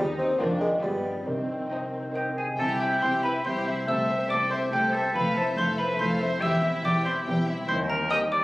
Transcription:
Already playing: cello section D#2, double bass section D#2, harp D#3 G4 G5, violin section G4 C5
0.00 viola section D#4
0.19 bassoon C4, harp G4 C5
0.38 double bass section F1, cello section F2, harp F2, bassoon A#3, viola section D4, violin section F4 C5 D5
0.61 bassoon G#3, harp F4 D5
0.82 double bass section G1, cello section G2, harp G2, bassoon G3, viola section B3, violin section F4 B4 D5
1.05 harp F4 D5
1.26 double bass section C2, harp C3, cello section C3, bassoon D#3, viola section C4
1.49 harp C4
1.71 violin section D#4 C5 D#5, harp D#5
1.93 harp C5
2.15 violin section D#4 C5 D#5, oboe G4, harp D#5, xylophone G5
2.37 oboe G#4, harp C5, xylophone G#5
2.59 double bass section C2, cello section C3, harp C3, viola section E4, violin section G4 G5, oboe A4, xylophone A5
2.80 viola section C4, harp C4, violin section E4 E5, oboe G4, xylophone G5
3.02 double bass section C2, cello section C3, viola section E4, harp E4, violin section G4 G5, oboe C5, xylophone C6
3.22 viola section C4, violin section E4 E5, oboe B4, harp C5, xylophone B5
3.44 double bass section C2, cello section C3, harp C4, viola section E4, violin section G4 G5, oboe C5, xylophone C6
3.66 harp G3, viola section C4, violin section E4 E5
3.87 double bass section C2, cello section C3, harp C3, viola section A3, violin section A4 C5, oboe E5, xylophone E6
4.09 harp A3, viola section C4, violin section C5 E5
4.29 double bass section C2, cello section C3, viola section A3, harp E4, violin section A4 C5, oboe D5, xylophone D6
4.50 viola section C4, oboe C5, violin section C5 E5, harp C5, xylophone C6
4.72 double bass section C2, cello section C3, viola section A3, harp A3, oboe G4, violin section A4 C5, xylophone G5
4.93 harp C4, viola section C4, oboe A4, violin section C5 E5, xylophone A5
5.14 double bass section F1, cello section F2, harp F3, viola section A3, violin section A4 F5, oboe B4, xylophone B5
5.36 viola section C4, harp E4, oboe A4, violin section C5 E5, xylophone A5
5.57 double bass section F1, cello section F2, viola section A3, violin section A4 F5, oboe C5, harp C5, xylophone C6
5.78 viola section C4, harp A4, oboe B4, violin section C5 E5, xylophone B5
5.99 double bass section F1, cello section F2, viola section A3, harp E4, violin section A4 F5, oboe C5, xylophone C6
6.20 harp A3, viola section C4, violin section C5 E5
6.41 double bass section E1, cello section E2, harp E3, viola section E4, violin section G4 G5, oboe E5, xylophone E6
6.63 viola section C4, harp E4, violin section E4 E5
6.83 double bass section E1, cello section E2, viola section E4, violin section G4 G5, harp C5, oboe D5, xylophone D6
7.03 viola section C4, violin section E4 E5, harp G4, oboe C5, xylophone C6
7.24 double bass section E1, cello section E2, viola section E4, harp E4, violin section G4 G5
7.46 harp G3, viola section C4, violin section E4 E5
7.68 double bass section D#2, cello section D#2, harp D#3, oboe C5, xylophone C6
7.89 harp C4, oboe A#4, xylophone A#5
8.11 viola section C4, violin section G4 G5, harp C5, oboe D#5, xylophone D#6
8.32 harp G4, oboe D5, xylophone D6

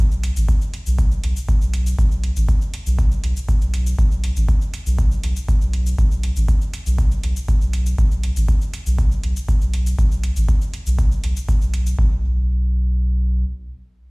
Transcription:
0.00 sub bass B1
0.11 shaker
0.23 closed hi-hat
0.36 sub bass A1, shaker
0.49 kick, shaker
0.62 shaker
0.74 closed hi-hat
0.86 sub bass B1, shaker
0.99 kick, shaker
1.11 shaker
1.24 sub bass B1, closed hi-hat
1.36 shaker
1.49 kick, shaker
1.61 sub bass B1, shaker
1.74 closed hi-hat
1.86 shaker
1.99 sub bass B1, kick, shaker
2.12 shaker
2.24 closed hi-hat
2.36 sub bass A1, shaker
2.49 kick, shaker
2.62 shaker
2.74 closed hi-hat
2.87 sub bass B1, shaker
2.99 kick, shaker
3.12 shaker
3.24 sub bass B1, closed hi-hat
3.37 shaker
3.49 kick, shaker
3.62 sub bass B1, shaker
3.74 closed hi-hat
3.87 shaker
3.99 sub bass B1, kick, shaker
4.12 shaker
4.24 closed hi-hat
4.37 sub bass A1, shaker
4.49 kick, shaker
4.62 shaker
4.74 closed hi-hat
4.86 sub bass B1, shaker
4.99 kick, shaker
5.11 shaker
5.24 sub bass B1, closed hi-hat
5.36 shaker
5.49 kick, shaker
5.61 sub bass B1, shaker
5.73 closed hi-hat
5.86 shaker
5.98 sub bass B1, kick, shaker
6.11 shaker
6.23 closed hi-hat
6.36 sub bass A1, shaker
6.48 kick, shaker
6.61 shaker
6.74 closed hi-hat
6.86 sub bass B1, shaker
6.99 kick, shaker
7.11 shaker
7.23 sub bass B1, closed hi-hat
7.36 shaker
7.48 kick, shaker
7.61 sub bass B1, shaker
7.73 closed hi-hat
7.86 shaker
7.98 sub bass B1, kick, shaker
8.11 shaker
8.23 closed hi-hat
8.36 sub bass A1, shaker
8.48 kick, shaker
8.61 shaker
8.74 closed hi-hat
8.86 sub bass B1, shaker
8.99 kick, shaker
9.12 shaker
9.24 sub bass B1, closed hi-hat
9.36 shaker
9.49 kick, shaker
9.61 sub bass B1, shaker
9.74 closed hi-hat
9.86 shaker
9.99 sub bass B1, kick, shaker
10.12 shaker
10.23 closed hi-hat
10.36 sub bass A1, shaker
10.49 kick, shaker
10.61 shaker
10.74 closed hi-hat
10.87 sub bass B1, shaker
10.99 kick, shaker
11.12 shaker
11.24 sub bass B1, closed hi-hat
11.37 shaker
11.49 kick, shaker
11.62 sub bass B1, shaker
11.74 closed hi-hat
11.87 shaker
11.99 sub bass B1, kick

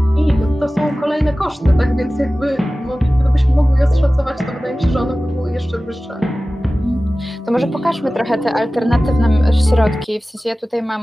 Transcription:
Already playing: upright bass D2, upright piano E3 G3 B3 D4 F#5, clean electric guitar E4, ambient pad G4 E5 A5 D6
0.28 clean electric guitar D4, kick, shaker
0.75 finger snap, snare, closed hi-hat
1.19 kick, shaker
1.60 upright piano E3 A3
1.65 upright bass D2, upright piano C4 D4, ambient pad A4 F#5 C6, kick, closed hi-hat
1.72 upright piano F#4
2.10 shaker
2.55 snare, closed hi-hat
2.59 finger snap
2.84 muted upright bass stroke
3.00 upright bass C2, kick, shaker
3.47 closed hi-hat
3.91 upright piano E4 C5, closed hi-hat, shaker
4.38 upright piano E5, finger snap, snare, closed hi-hat
4.65 upright piano F#4 D5
4.79 upright piano E3 G3, ambient pad B5, shaker
4.83 upright bass E2, ambient pad G3 E5, upright piano B3, kick
4.88 upright piano D4 E4
4.98 upright piano F#4
5.28 closed hi-hat
5.73 shaker
6.18 snare, closed hi-hat
6.23 finger snap
6.47 muted upright bass stroke
6.63 upright bass D2, kick, shaker
7.55 upright piano E3 G3 B3
7.60 upright piano D4 E4
8.04 upright piano F#4 D5
8.29 upright piano D4 B4
8.47 upright piano A4
8.73 upright piano B3 G4
8.88 upright piano E3 A3
8.92 upright bass D2, upright piano C4, ambient pad A4 F#5 A5 D6, clean electric guitar C5, kick, closed hi-hat
8.97 upright piano D4 F#4
9.37 shaker
9.66 clean electric guitar A4
9.83 snare, closed hi-hat
9.87 finger snap

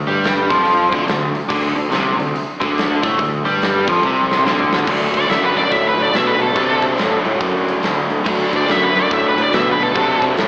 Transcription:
0.07 fingered electric bass G2, overdriven electric guitar G3, open hi-hat
0.24 snare, open hi-hat
0.49 fingered electric bass F2, overdriven electric guitar F3, kick, open hi-hat
0.65 open hi-hat
0.91 fingered electric bass D2, overdriven electric guitar D3, kick, open hi-hat
1.07 fingered electric bass D2, overdriven electric guitar D3, snare, open hi-hat
1.35 open hi-hat
1.49 fingered electric bass D2, overdriven electric guitar D3, kick, crash
1.76 fingered electric bass D2, overdriven electric guitar D3, open hi-hat
1.91 fingered electric bass C2, overdriven electric guitar C3, snare, open hi-hat
2.18 fingered electric bass D2, overdriven electric guitar D3, open hi-hat
2.36 open hi-hat
2.60 fingered electric bass D2, overdriven electric guitar D3, kick, open hi-hat
2.78 snare, open hi-hat
3.02 fingered electric bass A2, overdriven electric guitar A3, kick, open hi-hat
3.18 fingered electric bass D2, overdriven electric guitar D3, kick, open hi-hat
3.45 fingered electric bass G2, overdriven electric guitar G3, open hi-hat
3.62 snare, open hi-hat
3.87 fingered electric bass F2, overdriven electric guitar F3, kick, open hi-hat
4.03 fingered electric bass C2, overdriven electric guitar C3, kick
4.32 snare
4.45 fingered electric bass D2, overdriven electric guitar D3, snare
4.59 mid tom
4.73 snare
4.79 floor tom
4.87 fingered electric bass D2, overdriven electric guitar D3 F#3 A3, kick, crash
4.91 overdriven electric guitar D4
5.14 fingered electric bass D2, lead electric guitar D5, kick, open hi-hat
5.30 fingered electric bass F#2, lead electric guitar E5, snare, open hi-hat
5.44 lead electric guitar B4
5.56 fingered electric bass F#2, lead electric guitar D5, open hi-hat
5.72 fingered electric bass A2, lead electric guitar E5, kick, open hi-hat
5.88 lead electric guitar B4
5.98 fingered electric bass A2, open hi-hat
6.02 lead electric guitar D5
6.14 fingered electric bass B2, lead electric guitar E5, snare, open hi-hat
6.27 lead electric guitar B4
6.40 fingered electric bass B2, lead electric guitar A4, open hi-hat
6.55 fingered electric bass C3, overdriven electric guitar D3 F#3 A3 D4, kick, open hi-hat
6.82 fingered electric bass C3, kick, open hi-hat
6.98 fingered electric bass A2, snare, open hi-hat
7.25 fingered electric bass A2, open hi-hat
7.41 fingered electric bass F#2, kick, open hi-hat
7.68 open hi-hat
7.83 fingered electric bass D2, snare, open hi-hat
8.10 fingered electric bass D2, open hi-hat
8.24 fingered electric bass D2, overdriven electric guitar D3 F#3 A3, kick, crash
8.28 overdriven electric guitar D4
8.53 fingered electric bass D2, lead electric guitar D5, kick, open hi-hat
8.68 fingered electric bass F#2, lead electric guitar E5, snare, open hi-hat
8.84 lead electric guitar B4
8.95 fingered electric bass F#2, lead electric guitar D5, open hi-hat
9.11 fingered electric bass A2, lead electric guitar E5, kick, open hi-hat
9.28 lead electric guitar B4
9.38 fingered electric bass A2, open hi-hat
9.42 lead electric guitar D5
9.53 fingered electric bass B2, lead electric guitar E5, snare, open hi-hat
9.72 lead electric guitar B4
9.80 fingered electric bass B2, lead electric guitar A4, open hi-hat
9.94 fingered electric bass C3, overdriven electric guitar D3 F#3 A3, kick, open hi-hat
9.98 overdriven electric guitar D4
10.22 fingered electric bass C3, kick, open hi-hat
10.37 fingered electric bass A2, snare, open hi-hat

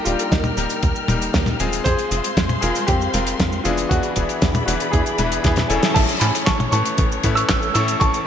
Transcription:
Already playing: string section A#4 G5 F6
0.05 analog synth bass D#1, electric grand piano G3 A#3 D#4 G4, grand piano D4 F4, closed hi-hat, cabasa
0.19 closed hi-hat, cabasa
0.30 analog synth bass D#2, grand piano A#3 D#4, kick, snare, closed hi-hat, cabasa
0.44 high tom, cabasa
0.57 analog synth bass D#1, electric grand piano G3 A#3 D#4 A#4, closed hi-hat, cabasa
0.69 closed hi-hat, cabasa
0.83 analog synth bass D#2, kick, closed hi-hat, cabasa
0.96 cabasa
1.08 analog synth bass D#1, electric grand piano G3 A#3 D#4 A#4, closed hi-hat, high tom, cabasa
1.22 closed hi-hat, cabasa
1.34 analog synth bass D#2, kick, snare, closed hi-hat, cabasa
1.46 snare, high tom, cabasa
1.60 analog synth bass D#1, electric grand piano G#3 C4 F4 G#4, closed hi-hat, cabasa
1.72 closed hi-hat, cabasa
1.84 analog synth bass F2, string section G#3 C5 F5 C6, grand piano G#4 C5, kick, closed hi-hat, cabasa
1.99 closed hi-hat, cabasa
2.11 analog synth bass F1, electric grand piano G#3 C4 F4 G#4, closed hi-hat, cabasa
2.24 closed hi-hat, cabasa
2.37 analog synth bass F2, kick, snare, closed hi-hat, cabasa
2.49 high tom, cabasa
2.61 analog synth bass F1, electric grand piano G#3 C4 F4 A#4, grand piano F4 G#4, closed hi-hat, cabasa
2.75 closed hi-hat, cabasa
2.87 analog synth bass F2, grand piano C4 G4, kick, closed hi-hat, cabasa
3.02 cabasa
3.14 analog synth bass F1, electric grand piano G#3 C4 F4 A#4, closed hi-hat, cabasa
3.27 closed hi-hat, cabasa
3.40 analog synth bass F2, kick, snare, closed hi-hat, cabasa
3.52 cabasa
3.64 analog synth bass F1, electric grand piano E3 B3 D4 E4 G#4, grand piano D4 F4, closed hi-hat, cabasa
3.77 closed hi-hat, cabasa
3.89 analog synth bass E2, grand piano D4 F#4, string section G#4 D5 E5 B5, kick, closed hi-hat, cabasa
4.03 closed hi-hat, cabasa
4.16 analog synth bass E1, electric grand piano E3 B3 D4 E4 G#4, kick, closed hi-hat, cabasa
4.29 closed hi-hat, cabasa
4.42 analog synth bass E2, kick, snare, closed hi-hat, cabasa
4.55 closed hi-hat, high tom, cabasa
4.66 analog synth bass E1, electric grand piano E3 B3 D4 E4 B4, grand piano D4 F#4, closed hi-hat, cabasa
4.80 closed hi-hat, cabasa
4.92 analog synth bass E2, grand piano E4 G#4, kick, closed hi-hat, cabasa
5.06 closed hi-hat, cabasa
5.18 analog synth bass E1, electric grand piano E3 B3 D4 E4 B4, closed hi-hat, high tom, cabasa
5.32 closed hi-hat, cabasa
5.43 analog synth bass E2, grand piano E4 G#4, kick, snare, closed hi-hat, cabasa
5.56 snare, closed hi-hat, high tom, cabasa
5.69 analog synth bass E1, electric grand piano A2 A3 C#4 E4 A4, grand piano E5 G#5, closed hi-hat, cabasa
5.83 snare, closed hi-hat, cabasa
5.94 analog synth bass A1, string section E3 A3 C#4 A4 C#5, grand piano E5 A5, kick, closed hi-hat, crash, cabasa
6.09 closed hi-hat, cabasa
6.20 electric grand piano A2 A3 C#4 E4 A4, analog synth bass A2, grand piano G#5 B5, clap, closed hi-hat, cabasa
6.35 closed hi-hat, cabasa
6.46 analog synth bass A1, grand piano A5 C#6, kick, snare, clap, closed hi-hat, cabasa
6.60 high tom, cabasa
6.71 analog synth bass A2, electric grand piano A2 A3 C#4 E4 B4, grand piano A5 C#6, closed hi-hat, cabasa
6.85 closed hi-hat, cabasa
6.98 analog synth bass A1, kick, closed hi-hat, cabasa
7.12 cabasa
7.23 electric grand piano A2 A3 C#4 E4 B4, analog synth bass A2, kick, closed hi-hat, cabasa
7.35 grand piano C#6 E6, closed hi-hat, cabasa
7.49 analog synth bass A1, kick, snare, clap, closed hi-hat, cabasa
7.62 cabasa
7.74 electric grand piano A2 A3 C#4 E4 A4, analog synth bass A2, grand piano C#6 E6, closed hi-hat, cabasa
7.88 closed hi-hat, cabasa
8.00 analog synth bass A1, string section B4, grand piano A5 C#6, kick, closed hi-hat, cabasa
8.14 closed hi-hat, cabasa

